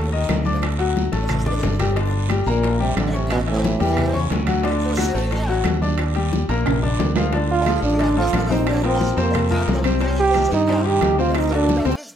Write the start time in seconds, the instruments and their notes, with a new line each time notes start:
Already playing: fingered electric bass D#2
0.12 upright piano D#3 D#4 D#5, high conga
0.28 fingered electric bass D2, high bongo, low bongo, high conga, high timbale, low timbale, short guiro, claves
0.45 upright piano D4 D5 D6, high bongo, high conga, short guiro
0.62 high bongo, high conga, high timbale, long guiro, claves
0.78 upright piano F#3 F#4 F#5, high conga, high timbale
0.96 high bongo, high conga, short guiro
1.12 fingered electric bass A1, upright piano A3 A4 A5, high bongo, high conga, high timbale, short guiro
1.29 high bongo, low conga, high timbale, long guiro, claves
1.46 upright piano D4 D5 D6, high bongo, low conga
1.63 fingered electric bass G1, high bongo, low bongo, low conga, high timbale, low timbale, short guiro
1.79 upright piano G3 G4 G5, high bongo, low conga, high timbale, short guiro, claves
1.96 upright piano D3 D4 D5, high bongo, high conga, high timbale, long guiro
2.13 high bongo, high conga
2.29 upright piano G3 G4 G5, high bongo, high conga, high timbale, short guiro, claves
2.46 fingered electric bass A#1, trombone A#2, upright piano A#3 A#4 A#5, high bongo, short guiro
2.63 high bongo, high conga, high timbale, long guiro
2.80 trombone C3, upright piano G3 G4 G5, high conga
2.97 fingered electric bass A1, trombone D3, high bongo, low bongo, high conga, high timbale, short guiro, claves
3.13 trombone C3, upright piano C#4 C#5 C#6, high bongo, short guiro
3.30 trombone B2, high bongo, high conga, high timbale, long guiro, claves
3.47 trombone A2, upright piano E3 E4 E5, high conga, high timbale
3.64 high bongo, high conga, short guiro
3.79 fingered electric bass E2, trombone E3, upright piano G3 G4 G5, high bongo, high conga, high timbale, short guiro
3.97 high bongo, high conga, low conga, high timbale, long guiro, claves
4.13 upright piano C#4 C#5 C#6, high bongo, high conga, low conga
4.30 fingered electric bass D2, high bongo, low bongo, high conga, high timbale, low timbale, short guiro
4.47 upright piano F#3 F#4 F#5, high bongo, high conga, high timbale, short guiro, claves
4.63 upright piano D3 D4 D5, high bongo, high timbale, long guiro
4.81 high bongo, high conga
4.97 upright piano F#3 F#4 F#5, high bongo, high conga, high timbale, short guiro, claves
5.14 fingered electric bass A1, upright piano A3 A4 A5, high bongo, short guiro
5.31 high bongo, high conga, high timbale, long guiro
5.48 upright piano F#3 F#4 F#5, high conga
5.64 fingered electric bass D#2, high bongo, low bongo, high conga, high timbale, low timbale, short guiro, claves
5.82 upright piano D4 D5 D6, high bongo, high conga, short guiro
5.98 high bongo, high conga, high timbale, long guiro, claves
6.15 upright piano G3 G4 G5, high conga, high timbale
6.33 high bongo, high conga, short guiro
6.49 fingered electric bass A#1, upright piano A#3 A#4 A#5, high bongo, high conga, high timbale, short guiro
6.66 high bongo, high conga, low conga, high timbale, long guiro, claves
6.82 upright piano D4 D5 D6, high bongo, high conga, low conga
6.99 fingered electric bass D2, high bongo, low bongo, high conga, low timbale, short guiro
7.16 upright piano F3 F4 F5, high bongo, high conga, low timbale, short guiro, claves
7.33 upright piano D3 D4 D5, high bongo, high timbale, long guiro
7.49 trombone F4, high bongo, high conga
7.66 upright piano F3 F4 A4, high bongo, high conga, high timbale, short guiro, claves
7.82 fingered electric bass A1, trombone D4, high bongo, short guiro
7.99 upright piano D3 D4 D5, high bongo, high conga, high timbale, long guiro
8.16 upright piano F3 F4 A4, trombone F4, high conga
8.33 fingered electric bass A#1, upright piano F3 F4 A4, high bongo, low bongo, high conga, high timbale, low timbale, short guiro, claves
8.50 upright piano C3 C4 C5, trombone D#4, high bongo, high conga, short guiro
8.67 trombone D4, high bongo, high timbale, long guiro, claves
8.83 upright piano F3 F4 A#4, trombone C4, high conga, high timbale
9.01 high bongo, high conga, short guiro
9.17 fingered electric bass F2, upright piano C3 C4 C5, trombone A#3, high bongo, high conga, high timbale, short guiro
9.34 high bongo, high conga, low conga, high timbale, long guiro, claves
9.50 upright piano F3 F4 A#4, high bongo, high conga, low conga
9.68 fingered electric bass C2, high bongo, low bongo, high conga, high timbale, low timbale, short guiro
9.84 upright piano C3 C4 C5, high bongo, high conga, high timbale, short guiro, claves
10.01 upright piano C3 C4 C5, high bongo, high conga, high timbale, long guiro
10.18 trombone G4, high bongo, high conga
10.34 upright piano D#3 D#4 G4, high bongo, high conga, high timbale, short guiro, claves
10.51 fingered electric bass G2, trombone D#4, high bongo, short guiro
10.68 upright piano C3 C4 C5, high bongo, high conga, high timbale, long guiro
10.84 upright piano D#3 D#4 G4, trombone G4, high conga
11.01 fingered electric bass D2, upright piano D#3 D#4 G4, high bongo, low bongo, high conga, high timbale, low timbale, short guiro, claves
11.18 upright piano C3 C4 C5, trombone F4, high bongo, short guiro
11.35 trombone D#4, high bongo, high conga, high timbale, long guiro, claves
11.51 upright piano F#3 F#4 A4, trombone D4, high conga, high timbale
11.69 high bongo, high conga, short guiro
11.85 fingered electric bass D2, upright piano C3 C4 C5, trombone C4, high bongo, high conga, high timbale, short guiro